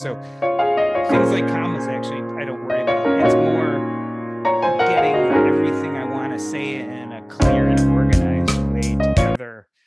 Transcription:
Already playing: grand piano C#3 D#4 F4 C5 C#5
0.42 grand piano F4 C#5
0.59 grand piano G#4 F5
0.77 grand piano D#5
0.95 grand piano F4 C#5
1.09 grand piano A#2 C#4 G#4 A#4
1.15 grand piano C5
2.70 grand piano D#5
2.87 grand piano F4 C#5
3.05 grand piano C#4 A#4
3.20 grand piano A#2 D#4 F4
3.24 grand piano F#4 C#5
4.45 grand piano C#5 A#5
4.62 grand piano C5 G#5
4.79 grand piano A#4 F#5
4.97 grand piano G#4 F5
5.14 grand piano F#4 D#5
5.30 grand piano G#2 C#4 F#4 G#4
5.35 grand piano A#4
7.40 fingered electric bass C#2, grand piano C#3 C#4 D#4 F4, kick, closed hi-hat
7.45 grand piano C5
7.77 closed hi-hat
8.12 fingered electric bass F2, kick, closed hi-hat
8.48 fingered electric bass C#2, cross-stick, closed hi-hat
8.82 closed hi-hat
9.00 grand piano D#5
9.17 fingered electric bass A1, grand piano F4 C#5, kick, closed hi-hat

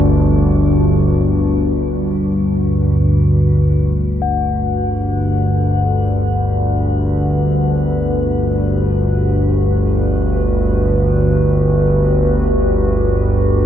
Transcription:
Already playing: synth drone G1 D2, analog synth pad G3 D4 F#4 B4
4.22 synth drone G1 D2, singing bowl F#5
4.28 analog synth pad F#4
4.50 analog synth pad G4

